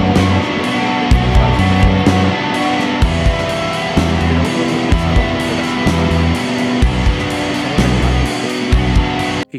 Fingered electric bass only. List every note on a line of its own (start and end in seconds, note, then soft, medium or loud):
0.00 0.11 F#2 medium
0.17 0.38 F#2 loud
1.11 1.53 B1 medium
1.58 2.00 F#2 medium
2.07 2.27 F#2 loud
3.02 3.23 E2 medium
3.97 4.18 E2 loud
4.21 4.41 E2 medium
4.92 5.13 E2 loud
5.86 6.07 E2 medium
6.10 6.31 E2 medium
6.82 7.03 B1 loud
7.78 7.98 B1 loud
8.02 8.22 B1 medium
8.73 8.93 B1 loud